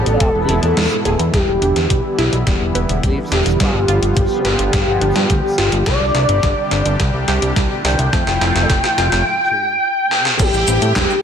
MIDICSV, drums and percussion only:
0, 0, Header, 1, 2, 480
1, 0, Start_track
1, 0, Tempo, 566038
1, 1134, Time_signature, 4, 2, 24, 8
1, 9511, End_track
2, 0, Start_track
2, 0, Title_t, "Drums"
2, 53, Note_on_c, 9, 42, 64
2, 138, Note_off_c, 9, 42, 0
2, 172, Note_on_c, 9, 42, 87
2, 174, Note_on_c, 9, 36, 115
2, 257, Note_off_c, 9, 42, 0
2, 259, Note_off_c, 9, 36, 0
2, 413, Note_on_c, 9, 42, 65
2, 498, Note_off_c, 9, 42, 0
2, 533, Note_on_c, 9, 42, 66
2, 617, Note_off_c, 9, 42, 0
2, 653, Note_on_c, 9, 38, 120
2, 653, Note_on_c, 9, 42, 95
2, 738, Note_off_c, 9, 38, 0
2, 738, Note_off_c, 9, 42, 0
2, 893, Note_on_c, 9, 42, 70
2, 978, Note_off_c, 9, 42, 0
2, 1013, Note_on_c, 9, 42, 70
2, 1098, Note_off_c, 9, 42, 0
2, 1133, Note_on_c, 9, 36, 103
2, 1133, Note_on_c, 9, 38, 46
2, 1133, Note_on_c, 9, 42, 91
2, 1218, Note_off_c, 9, 36, 0
2, 1218, Note_off_c, 9, 38, 0
2, 1218, Note_off_c, 9, 42, 0
2, 1374, Note_on_c, 9, 42, 65
2, 1458, Note_off_c, 9, 42, 0
2, 1493, Note_on_c, 9, 38, 45
2, 1493, Note_on_c, 9, 42, 69
2, 1578, Note_off_c, 9, 38, 0
2, 1578, Note_off_c, 9, 42, 0
2, 1613, Note_on_c, 9, 36, 103
2, 1613, Note_on_c, 9, 42, 90
2, 1698, Note_off_c, 9, 36, 0
2, 1698, Note_off_c, 9, 42, 0
2, 1853, Note_on_c, 9, 38, 50
2, 1853, Note_on_c, 9, 42, 70
2, 1938, Note_off_c, 9, 38, 0
2, 1938, Note_off_c, 9, 42, 0
2, 1974, Note_on_c, 9, 42, 68
2, 2058, Note_off_c, 9, 42, 0
2, 2093, Note_on_c, 9, 36, 95
2, 2093, Note_on_c, 9, 38, 48
2, 2093, Note_on_c, 9, 42, 92
2, 2178, Note_off_c, 9, 36, 0
2, 2178, Note_off_c, 9, 38, 0
2, 2178, Note_off_c, 9, 42, 0
2, 2334, Note_on_c, 9, 42, 67
2, 2418, Note_off_c, 9, 42, 0
2, 2454, Note_on_c, 9, 42, 69
2, 2539, Note_off_c, 9, 42, 0
2, 2573, Note_on_c, 9, 36, 96
2, 2573, Note_on_c, 9, 42, 94
2, 2658, Note_off_c, 9, 36, 0
2, 2658, Note_off_c, 9, 42, 0
2, 2814, Note_on_c, 9, 38, 59
2, 2814, Note_on_c, 9, 42, 69
2, 2899, Note_off_c, 9, 38, 0
2, 2899, Note_off_c, 9, 42, 0
2, 2933, Note_on_c, 9, 42, 71
2, 3018, Note_off_c, 9, 42, 0
2, 3053, Note_on_c, 9, 36, 101
2, 3054, Note_on_c, 9, 38, 57
2, 3054, Note_on_c, 9, 42, 93
2, 3138, Note_off_c, 9, 36, 0
2, 3138, Note_off_c, 9, 38, 0
2, 3138, Note_off_c, 9, 42, 0
2, 3294, Note_on_c, 9, 42, 70
2, 3379, Note_off_c, 9, 42, 0
2, 3414, Note_on_c, 9, 42, 70
2, 3499, Note_off_c, 9, 42, 0
2, 3533, Note_on_c, 9, 36, 101
2, 3533, Note_on_c, 9, 42, 98
2, 3617, Note_off_c, 9, 42, 0
2, 3618, Note_off_c, 9, 36, 0
2, 3772, Note_on_c, 9, 38, 61
2, 3772, Note_on_c, 9, 42, 67
2, 3857, Note_off_c, 9, 38, 0
2, 3857, Note_off_c, 9, 42, 0
2, 3892, Note_on_c, 9, 42, 67
2, 3977, Note_off_c, 9, 42, 0
2, 4012, Note_on_c, 9, 38, 63
2, 4012, Note_on_c, 9, 42, 92
2, 4013, Note_on_c, 9, 36, 97
2, 4097, Note_off_c, 9, 38, 0
2, 4097, Note_off_c, 9, 42, 0
2, 4098, Note_off_c, 9, 36, 0
2, 4252, Note_on_c, 9, 42, 66
2, 4337, Note_off_c, 9, 42, 0
2, 4373, Note_on_c, 9, 38, 60
2, 4373, Note_on_c, 9, 42, 68
2, 4458, Note_off_c, 9, 38, 0
2, 4458, Note_off_c, 9, 42, 0
2, 4493, Note_on_c, 9, 36, 100
2, 4493, Note_on_c, 9, 42, 98
2, 4578, Note_off_c, 9, 36, 0
2, 4578, Note_off_c, 9, 42, 0
2, 4733, Note_on_c, 9, 38, 75
2, 4733, Note_on_c, 9, 42, 70
2, 4817, Note_off_c, 9, 38, 0
2, 4817, Note_off_c, 9, 42, 0
2, 4853, Note_on_c, 9, 42, 72
2, 4937, Note_off_c, 9, 42, 0
2, 4972, Note_on_c, 9, 38, 74
2, 4972, Note_on_c, 9, 42, 94
2, 4973, Note_on_c, 9, 36, 103
2, 5056, Note_off_c, 9, 38, 0
2, 5056, Note_off_c, 9, 42, 0
2, 5058, Note_off_c, 9, 36, 0
2, 5212, Note_on_c, 9, 38, 72
2, 5212, Note_on_c, 9, 42, 65
2, 5297, Note_off_c, 9, 38, 0
2, 5297, Note_off_c, 9, 42, 0
2, 5333, Note_on_c, 9, 42, 71
2, 5418, Note_off_c, 9, 42, 0
2, 5453, Note_on_c, 9, 38, 73
2, 5453, Note_on_c, 9, 42, 94
2, 5454, Note_on_c, 9, 36, 102
2, 5538, Note_off_c, 9, 38, 0
2, 5538, Note_off_c, 9, 42, 0
2, 5539, Note_off_c, 9, 36, 0
2, 5693, Note_on_c, 9, 38, 77
2, 5693, Note_on_c, 9, 42, 67
2, 5778, Note_off_c, 9, 38, 0
2, 5778, Note_off_c, 9, 42, 0
2, 5813, Note_on_c, 9, 42, 65
2, 5898, Note_off_c, 9, 42, 0
2, 5933, Note_on_c, 9, 38, 78
2, 5933, Note_on_c, 9, 42, 89
2, 5934, Note_on_c, 9, 36, 102
2, 6018, Note_off_c, 9, 38, 0
2, 6018, Note_off_c, 9, 42, 0
2, 6019, Note_off_c, 9, 36, 0
2, 6173, Note_on_c, 9, 38, 80
2, 6173, Note_on_c, 9, 42, 67
2, 6258, Note_off_c, 9, 38, 0
2, 6258, Note_off_c, 9, 42, 0
2, 6294, Note_on_c, 9, 42, 70
2, 6379, Note_off_c, 9, 42, 0
2, 6414, Note_on_c, 9, 36, 101
2, 6414, Note_on_c, 9, 38, 88
2, 6414, Note_on_c, 9, 42, 94
2, 6499, Note_off_c, 9, 36, 0
2, 6499, Note_off_c, 9, 38, 0
2, 6499, Note_off_c, 9, 42, 0
2, 6655, Note_on_c, 9, 38, 93
2, 6655, Note_on_c, 9, 42, 70
2, 6740, Note_off_c, 9, 38, 0
2, 6740, Note_off_c, 9, 42, 0
2, 6775, Note_on_c, 9, 42, 72
2, 6859, Note_off_c, 9, 42, 0
2, 6893, Note_on_c, 9, 36, 107
2, 6895, Note_on_c, 9, 38, 89
2, 6895, Note_on_c, 9, 42, 88
2, 6978, Note_off_c, 9, 36, 0
2, 6980, Note_off_c, 9, 38, 0
2, 6980, Note_off_c, 9, 42, 0
2, 7015, Note_on_c, 9, 38, 81
2, 7100, Note_off_c, 9, 38, 0
2, 7136, Note_on_c, 9, 38, 95
2, 7136, Note_on_c, 9, 42, 65
2, 7220, Note_off_c, 9, 38, 0
2, 7220, Note_off_c, 9, 42, 0
2, 7256, Note_on_c, 9, 38, 83
2, 7256, Note_on_c, 9, 42, 66
2, 7341, Note_off_c, 9, 38, 0
2, 7341, Note_off_c, 9, 42, 0
2, 7374, Note_on_c, 9, 36, 105
2, 7375, Note_on_c, 9, 38, 92
2, 7375, Note_on_c, 9, 42, 88
2, 7458, Note_off_c, 9, 36, 0
2, 7460, Note_off_c, 9, 38, 0
2, 7460, Note_off_c, 9, 42, 0
2, 7495, Note_on_c, 9, 38, 88
2, 7580, Note_off_c, 9, 38, 0
2, 7615, Note_on_c, 9, 38, 99
2, 7615, Note_on_c, 9, 42, 66
2, 7700, Note_off_c, 9, 38, 0
2, 7700, Note_off_c, 9, 42, 0
2, 7736, Note_on_c, 9, 38, 88
2, 7736, Note_on_c, 9, 42, 65
2, 7820, Note_off_c, 9, 38, 0
2, 7820, Note_off_c, 9, 42, 0
2, 8575, Note_on_c, 9, 38, 67
2, 8660, Note_off_c, 9, 38, 0
2, 8694, Note_on_c, 9, 38, 79
2, 8779, Note_off_c, 9, 38, 0
2, 8814, Note_on_c, 9, 36, 123
2, 8815, Note_on_c, 9, 42, 95
2, 8815, Note_on_c, 9, 49, 102
2, 8815, Note_on_c, 9, 82, 37
2, 8899, Note_off_c, 9, 36, 0
2, 8900, Note_off_c, 9, 42, 0
2, 8900, Note_off_c, 9, 49, 0
2, 8900, Note_off_c, 9, 82, 0
2, 8935, Note_on_c, 9, 82, 21
2, 9020, Note_off_c, 9, 82, 0
2, 9055, Note_on_c, 9, 42, 69
2, 9055, Note_on_c, 9, 82, 71
2, 9140, Note_off_c, 9, 42, 0
2, 9140, Note_off_c, 9, 82, 0
2, 9176, Note_on_c, 9, 42, 73
2, 9176, Note_on_c, 9, 82, 31
2, 9260, Note_off_c, 9, 42, 0
2, 9260, Note_off_c, 9, 82, 0
2, 9294, Note_on_c, 9, 36, 127
2, 9295, Note_on_c, 9, 38, 119
2, 9295, Note_on_c, 9, 39, 97
2, 9295, Note_on_c, 9, 42, 97
2, 9295, Note_on_c, 9, 82, 39
2, 9379, Note_off_c, 9, 36, 0
2, 9380, Note_off_c, 9, 38, 0
2, 9380, Note_off_c, 9, 39, 0
2, 9380, Note_off_c, 9, 42, 0
2, 9380, Note_off_c, 9, 82, 0
2, 9415, Note_on_c, 9, 82, 20
2, 9500, Note_off_c, 9, 82, 0
2, 9511, End_track
0, 0, End_of_file